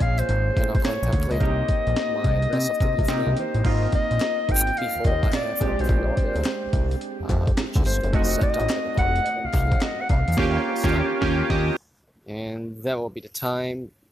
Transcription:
Already playing: A#3 C#4 F4 G#4
0.00 A#1 F5, kick, closed hi-hat
0.19 C5, closed hi-hat
0.29 G#1, closed hi-hat
0.57 kick, closed hi-hat
0.75 C5, kick, closed hi-hat
0.84 C#5, snare, closed hi-hat
1.02 A#1
1.13 D2, kick, closed hi-hat
1.31 C#2 D#5, closed hi-hat
1.40 C2 A#3 C4 D#4 G4, kick, closed hi-hat
1.68 kick, closed hi-hat
1.87 A#1, closed hi-hat
1.96 snare, closed hi-hat
2.24 C2, kick, closed hi-hat
2.42 closed hi-hat
2.53 C3, closed hi-hat
2.80 C3, kick, closed hi-hat
2.99 C2, kick, closed hi-hat
3.08 C3 A#3 C4 D#4 G4, snare, closed hi-hat
3.27 C2
3.37 C5, closed hi-hat
3.54 A1, closed hi-hat
3.64 G#1 A#3 C4 D#4 F4 D#5, kick, closed hi-hat, crash
3.92 D#5, kick, closed hi-hat
4.11 A#1, closed hi-hat
4.20 snare, clap, closed hi-hat
4.49 G#1 G5, kick, closed hi-hat
4.67 closed hi-hat
4.77 F5, closed hi-hat
4.95 D#2
5.05 D#2 D#5, kick, clap, closed hi-hat
5.23 kick, closed hi-hat
5.32 D5, snare, clap, closed hi-hat
5.60 A#1 G#3 C4 D4 G4, kick, closed hi-hat
5.79 B1 C5, closed hi-hat
5.89 A#1, kick, closed hi-hat
6.17 kick, closed hi-hat
6.35 D2, closed hi-hat
6.44 snare, clap, closed hi-hat
6.73 C2, kick, closed hi-hat
6.91 closed hi-hat
7.01 closed hi-hat
7.20 F2
7.29 F2, kick, clap, closed hi-hat
7.47 kick, closed hi-hat
7.57 snare, clap, closed hi-hat
7.75 D2, kick
7.86 G1 C5, closed hi-hat
8.03 F#1, closed hi-hat
8.13 F1 A3 C4 D#4 F#4 D#5, kick, closed hi-hat
8.41 D#5, kick, closed hi-hat
8.60 A1, closed hi-hat
8.69 snare, clap, closed hi-hat
8.98 F1 F#5, kick, closed hi-hat
9.16 closed hi-hat
9.26 closed hi-hat
9.44 C2 F5
9.53 C2, kick, clap, closed hi-hat
9.72 kick, closed hi-hat
9.81 D#5, snare, clap, closed hi-hat
10.01 F#5
10.09 C2 F5, kick, closed hi-hat
10.28 E2, closed hi-hat
10.37 D#2 A#3 C#4 F4 G4, kick, snare, crash
10.83 D#2 A#3 C#4 F4 G4, kick, snare
11.21 D#2 A#3 C#4 F4 G4, kick, snare
11.50 D#2 G4 D#5, kick, snare

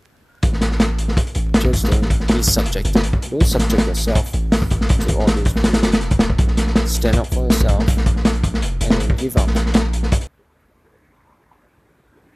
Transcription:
0.43 A1, kick, closed hi-hat
0.53 snare
0.61 snare, closed hi-hat
0.71 snare
0.80 snare, closed hi-hat
0.99 closed hi-hat
1.08 snare
1.17 kick, closed hi-hat
1.27 closed hi-hat
1.35 A1, closed hi-hat
1.54 snare, closed hi-hat
1.65 kick
1.73 kick, closed hi-hat
1.84 snare
1.92 A1, kick, closed hi-hat
2.02 snare
2.10 kick, closed hi-hat
2.20 snare
2.28 snare, closed hi-hat
2.39 closed hi-hat
2.47 kick, closed hi-hat
2.57 snare
2.66 E1, closed hi-hat
2.85 G1, closed hi-hat
2.95 snare
3.03 A1, closed hi-hat
3.13 kick
3.22 closed hi-hat
3.40 A1, kick, closed hi-hat
3.51 snare
3.59 snare, closed hi-hat
3.70 snare
3.78 snare, closed hi-hat
3.97 closed hi-hat
4.07 snare
4.15 kick, closed hi-hat
4.26 closed hi-hat
4.33 A1, closed hi-hat
4.52 snare, closed hi-hat
4.62 kick
4.71 kick, closed hi-hat
4.81 snare
4.89 A1, kick, closed hi-hat
4.99 snare
5.08 kick, closed hi-hat
5.19 snare
5.27 snare, closed hi-hat
5.37 closed hi-hat
5.45 kick, closed hi-hat
5.56 snare
5.64 snare, closed hi-hat
5.73 snare, closed hi-hat
5.83 G1, snare, closed hi-hat
5.92 snare, closed hi-hat
6.01 E1, snare, closed hi-hat
6.11 kick, closed hi-hat
6.19 snare, closed hi-hat
6.30 kick
6.38 A#1, kick, closed hi-hat
6.48 snare
6.57 snare, closed hi-hat
6.67 snare
6.75 snare, closed hi-hat
6.94 closed hi-hat
7.04 snare
7.13 kick, closed hi-hat
7.24 closed hi-hat
7.32 A#1, closed hi-hat
7.50 snare, closed hi-hat
7.61 kick
7.69 kick, closed hi-hat
7.79 snare
7.88 A#1, kick, closed hi-hat
7.97 snare
8.06 kick, closed hi-hat
8.16 snare
8.25 snare, closed hi-hat
8.35 closed hi-hat
8.43 kick, closed hi-hat
8.54 snare
8.62 F1, closed hi-hat
8.81 F1, closed hi-hat
8.90 snare
9.00 A#1, closed hi-hat
9.10 kick
9.18 closed hi-hat
9.37 A#1, kick, closed hi-hat
9.47 snare
9.55 snare, closed hi-hat
9.66 snare
9.74 snare, closed hi-hat
9.93 closed hi-hat
10.03 snare
10.12 kick, closed hi-hat
10.21 closed hi-hat

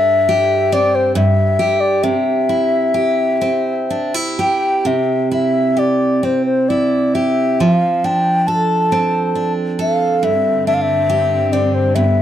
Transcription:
Already playing: G2 D4 E5
0.29 G4
0.72 C4 D5
0.95 C5
1.15 G2 E5
1.59 G4
1.80 D5
2.03 C3 E5
2.49 E4
2.94 G4
3.41 C4
3.90 D4
4.14 E4
4.39 G4 G5
4.85 C3 E5
5.31 E4 E5
5.77 G4 D5
6.23 C4 C5
6.46 C5
6.69 E4 D5
7.14 G4 E5
7.60 F3 F5
8.04 D4 G5
8.47 A4 A5
8.92 C4
9.35 D4
9.79 A4 F5
10.23 G2 D3 C4 E5
10.67 D4 E5
10.74 F5
10.82 E5
11.10 G4
11.52 C4 D5
11.74 C5
11.95 G2 B3 E5

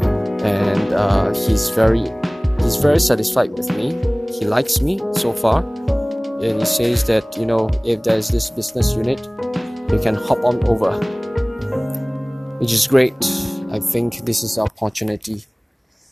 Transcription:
Already playing: B3 D#4 G#4
0.00 G#1 F#3 B3 D#4, kick, closed hi-hat
0.05 G#4
0.26 closed hi-hat
0.39 closed hi-hat
0.59 F#3 B3 D#4 B4, snare
0.64 closed hi-hat
0.75 snare, closed hi-hat
0.98 G#1, closed hi-hat
1.10 G#1 F#3 B3 D#4, kick, closed hi-hat
1.15 G#4
1.35 closed hi-hat
1.48 kick, closed hi-hat
1.73 closed hi-hat
1.83 B1, kick, closed hi-hat
2.05 closed hi-hat
2.23 snare, closed hi-hat
2.44 kick, closed hi-hat
2.57 F#3 B3 D#4, kick, closed hi-hat
2.62 G#4
2.81 F#1, closed hi-hat
2.88 F4
2.95 F#3 A#3 B3 F#4, kick, closed hi-hat
3.18 closed hi-hat
3.31 closed hi-hat
3.53 B3 B4, closed hi-hat
3.67 snare, closed hi-hat
3.90 closed hi-hat
4.03 A#3 A#4, kick, closed hi-hat
4.28 closed hi-hat
4.42 closed hi-hat
4.65 closed hi-hat
4.76 kick, closed hi-hat
4.98 G#3 G#4, closed hi-hat
5.16 snare, closed hi-hat
5.37 closed hi-hat
5.51 B3 B4, kick, closed hi-hat
5.76 closed hi-hat
5.88 G#3 A3 C#4 D#4 C#5, kick, closed hi-hat
6.11 closed hi-hat
6.24 closed hi-hat
6.48 snare, closed hi-hat
6.54 D5
6.60 D#4 D#5, snare, closed hi-hat
6.83 closed hi-hat
6.96 kick, closed hi-hat
7.21 closed hi-hat
7.35 closed hi-hat
7.58 closed hi-hat
7.69 kick, closed hi-hat
7.91 closed hi-hat
8.09 snare, closed hi-hat
8.30 kick, closed hi-hat
8.45 closed hi-hat
8.69 closed hi-hat
8.80 E1 G#3 G#4, kick, closed hi-hat
9.04 closed hi-hat
9.17 closed hi-hat
9.38 B3 B4
9.43 closed hi-hat
9.54 snare, closed hi-hat
9.76 closed hi-hat
9.89 G#1 F#3 G#3 A#3 D#4 A#4, kick, closed hi-hat
10.14 closed hi-hat
10.28 closed hi-hat
10.51 closed hi-hat
10.62 G#1, kick, closed hi-hat
10.84 G#3 G#4, closed hi-hat
11.02 snare, closed hi-hat
11.23 closed hi-hat
11.35 A#3 A#4, kick, closed hi-hat
11.60 G#1, closed hi-hat
11.72 C#3 G#3 C4 C5
13.20 F3 G3 C#4
14.65 B4

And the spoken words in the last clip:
and uh, he's very he's very satisfied with me he likes me so far. And he says that you know if there's this business unit he can hop on over which is great. I think this is an opportunity.